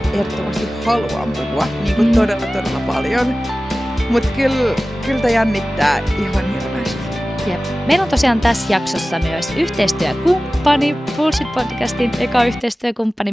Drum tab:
CC |--------|--------|--------|--------|
HH |xxxxxxxx|xxxxxxxx|xxxxxxxx|xxxxxxxx|
SD |--o---o-|--o---o-|--o---o-|--o---o-|
BD |o------o|o------o|o------o|o------o|

CC |x-------|--------|
HH |-xxxxxxx|xxxxxxxx|
SD |--o---o-|--o---o-|
BD |o--o----|o--o----|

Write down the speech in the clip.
ehdottomasti haluan puhua niinku mm. todella, todella paljon. Mutta kyllä, kyllä jännittää ihan hirveästi. Jep. Meillä on tosiaan tässä jaksossa myös yhteistyökumppani, Bullshit Podcastin eka yhteistyökumppani,